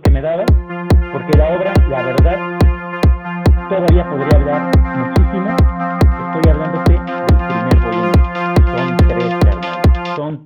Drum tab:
HH |-x-x-x-----x--xx|-x-----x-x-x-xxx|-x-x-x-x-x-x-xxx|xx-xxxxxxx-xxxxx|
BD |o---o---o---o---|o---o---o---o---|o---o---o---o---|o---o---o---o---|

HH |xxoxxxoxxxoxxxox|xxoxxxoxxxoxxxox|
BD |o---o---o---o---|o---o---o---o---|